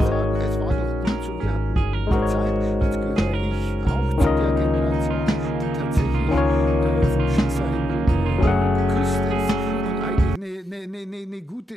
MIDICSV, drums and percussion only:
0, 0, Header, 1, 2, 480
1, 0, Start_track
1, 0, Key_signature, -5, "major"
1, 0, Tempo, 701754
1, 2, Time_signature, 6, 3, 24, 8
1, 7084, End_track
2, 0, Start_track
2, 0, Title_t, "Drums"
2, 0, Note_on_c, 9, 42, 55
2, 2, Note_on_c, 9, 36, 97
2, 65, Note_off_c, 9, 42, 0
2, 70, Note_off_c, 9, 36, 0
2, 240, Note_on_c, 9, 42, 52
2, 309, Note_off_c, 9, 42, 0
2, 486, Note_on_c, 9, 36, 78
2, 488, Note_on_c, 9, 42, 60
2, 554, Note_off_c, 9, 36, 0
2, 557, Note_off_c, 9, 42, 0
2, 716, Note_on_c, 9, 42, 71
2, 732, Note_on_c, 9, 38, 94
2, 784, Note_off_c, 9, 42, 0
2, 800, Note_off_c, 9, 38, 0
2, 961, Note_on_c, 9, 42, 47
2, 1030, Note_off_c, 9, 42, 0
2, 1203, Note_on_c, 9, 36, 87
2, 1211, Note_on_c, 9, 42, 65
2, 1272, Note_off_c, 9, 36, 0
2, 1279, Note_off_c, 9, 42, 0
2, 1443, Note_on_c, 9, 36, 96
2, 1444, Note_on_c, 9, 42, 65
2, 1511, Note_off_c, 9, 36, 0
2, 1512, Note_off_c, 9, 42, 0
2, 1687, Note_on_c, 9, 42, 55
2, 1756, Note_off_c, 9, 42, 0
2, 1928, Note_on_c, 9, 36, 88
2, 1934, Note_on_c, 9, 42, 64
2, 1996, Note_off_c, 9, 36, 0
2, 2002, Note_off_c, 9, 42, 0
2, 2158, Note_on_c, 9, 42, 73
2, 2174, Note_on_c, 9, 38, 106
2, 2227, Note_off_c, 9, 42, 0
2, 2243, Note_off_c, 9, 38, 0
2, 2400, Note_on_c, 9, 42, 49
2, 2469, Note_off_c, 9, 42, 0
2, 2645, Note_on_c, 9, 36, 82
2, 2653, Note_on_c, 9, 42, 74
2, 2713, Note_off_c, 9, 36, 0
2, 2722, Note_off_c, 9, 42, 0
2, 2881, Note_on_c, 9, 42, 71
2, 2883, Note_on_c, 9, 36, 108
2, 2949, Note_off_c, 9, 42, 0
2, 2951, Note_off_c, 9, 36, 0
2, 3125, Note_on_c, 9, 42, 51
2, 3194, Note_off_c, 9, 42, 0
2, 3373, Note_on_c, 9, 42, 71
2, 3441, Note_off_c, 9, 42, 0
2, 3597, Note_on_c, 9, 42, 83
2, 3613, Note_on_c, 9, 38, 126
2, 3665, Note_off_c, 9, 42, 0
2, 3681, Note_off_c, 9, 38, 0
2, 3839, Note_on_c, 9, 42, 55
2, 3908, Note_off_c, 9, 42, 0
2, 4083, Note_on_c, 9, 36, 104
2, 4089, Note_on_c, 9, 42, 76
2, 4152, Note_off_c, 9, 36, 0
2, 4158, Note_off_c, 9, 42, 0
2, 4320, Note_on_c, 9, 42, 68
2, 4388, Note_off_c, 9, 42, 0
2, 4562, Note_on_c, 9, 42, 54
2, 4630, Note_off_c, 9, 42, 0
2, 4806, Note_on_c, 9, 36, 93
2, 4811, Note_on_c, 9, 42, 69
2, 4875, Note_off_c, 9, 36, 0
2, 4879, Note_off_c, 9, 42, 0
2, 5033, Note_on_c, 9, 42, 73
2, 5049, Note_on_c, 9, 38, 108
2, 5102, Note_off_c, 9, 42, 0
2, 5117, Note_off_c, 9, 38, 0
2, 5279, Note_on_c, 9, 42, 62
2, 5347, Note_off_c, 9, 42, 0
2, 5523, Note_on_c, 9, 36, 106
2, 5529, Note_on_c, 9, 42, 87
2, 5591, Note_off_c, 9, 36, 0
2, 5597, Note_off_c, 9, 42, 0
2, 5760, Note_on_c, 9, 42, 68
2, 5763, Note_on_c, 9, 36, 115
2, 5829, Note_off_c, 9, 42, 0
2, 5831, Note_off_c, 9, 36, 0
2, 6004, Note_on_c, 9, 42, 58
2, 6073, Note_off_c, 9, 42, 0
2, 6253, Note_on_c, 9, 42, 75
2, 6321, Note_off_c, 9, 42, 0
2, 6477, Note_on_c, 9, 42, 88
2, 6493, Note_on_c, 9, 38, 127
2, 6545, Note_off_c, 9, 42, 0
2, 6561, Note_off_c, 9, 38, 0
2, 6722, Note_on_c, 9, 42, 62
2, 6791, Note_off_c, 9, 42, 0
2, 6963, Note_on_c, 9, 36, 106
2, 6970, Note_on_c, 9, 42, 81
2, 7032, Note_off_c, 9, 36, 0
2, 7038, Note_off_c, 9, 42, 0
2, 7084, End_track
0, 0, End_of_file